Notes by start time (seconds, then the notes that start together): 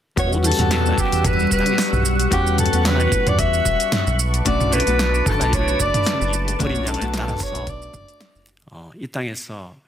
0.16 E2 G3 B3 C#4 F#4 C#5 F#5 C#6 E6, kick, closed hi-hat, shaker
0.33 shaker
0.44 A4, closed hi-hat, shaker
0.52 closed hi-hat
0.57 E2 G3 B3 C#4 F#4, closed hi-hat, mid tom, shaker
0.71 snare, closed hi-hat, shaker
0.86 shaker
0.98 G4, kick, shaker
1.12 E2, closed hi-hat, shaker
1.24 B4, kick, closed hi-hat, mid tom, shaker
1.39 shaker
1.51 E1 B4, kick, shaker
1.66 closed hi-hat, shaker
1.78 snare, closed hi-hat, shaker
1.93 B1, mid tom, shaker
2.05 shaker
2.19 closed hi-hat, shaker
2.30 E2 G3 B3 C#4 F#4 G4 F#6, kick, closed hi-hat, shaker
2.47 shaker
2.58 A4, closed hi-hat, mid tom, shaker
2.66 closed hi-hat
2.71 E2 G3 B3 C#4 F#4, closed hi-hat, shaker
2.85 B4, snare, closed hi-hat, shaker
3.00 shaker
3.12 kick, shaker
3.27 E2 D5, closed hi-hat, mid tom, shaker
3.39 E5, kick, closed hi-hat, shaker
3.54 shaker
3.65 E1, kick, shaker
3.80 closed hi-hat, shaker
3.92 snare, closed hi-hat, mid tom, shaker
4.07 B1, shaker
4.19 B4 A5 D6, shaker
4.34 closed hi-hat, shaker
4.45 B1 A3 C#4 D4 F#4 D5, kick, closed hi-hat, shaker
4.60 mid tom, shaker
4.72 B4, closed hi-hat, shaker
4.80 closed hi-hat
4.86 B1 A3 B3 D4 F#4, closed hi-hat, shaker
4.99 snare, closed hi-hat, shaker
5.14 shaker
5.26 A4, kick, mid tom, shaker
5.41 B1, closed hi-hat, shaker
5.53 C#5, kick, closed hi-hat, shaker
5.68 shaker
5.80 F#1 D5, kick, shaker
5.94 closed hi-hat, mid tom, shaker
6.06 snare, closed hi-hat, shaker
6.21 F#1, shaker
6.33 shaker
6.48 closed hi-hat, shaker
6.59 B1 A3 C#4 D4 F#4 C#5, kick, closed hi-hat, mid tom, shaker
6.75 shaker
6.87 A4, closed hi-hat, shaker
6.94 closed hi-hat
7.00 B1 A3 B3 D4 F#4, closed hi-hat, shaker
7.14 A4, snare, closed hi-hat, shaker
7.28 mid tom, shaker
7.40 C#5, kick, closed hi-hat, shaker
7.55 B1, closed hi-hat, shaker
7.67 D5, kick, closed hi-hat, shaker
7.82 shaker
7.94 F#1, kick, mid tom, shaker
8.08 closed hi-hat, shaker
8.21 snare, closed hi-hat, shaker
8.35 F#1, shaker
8.48 shaker
8.62 closed hi-hat, mid tom, shaker